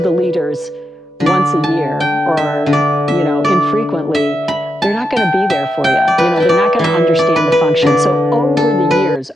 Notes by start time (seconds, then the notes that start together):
Already playing: B4 D5 E5
1.20 D3
1.26 D5
1.64 A5
2.00 G5
2.37 E5
2.66 D3
2.73 D5
3.08 E5
3.44 D5
4.15 E5
4.48 B5
4.82 A5
5.16 G5
5.50 E5
5.84 G5
6.08 D5
6.18 B4
6.36 A5 B5
6.40 E5 G5
6.49 D5
6.79 E3
6.84 E5
7.19 D5
7.36 B4
7.52 B4
7.82 D3
7.86 D5
8.57 A4
8.91 B4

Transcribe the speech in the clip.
the leaders once a year or, you know, infrequently, they're not going to be there for you. You know, they're not going to understand the function. So over the years,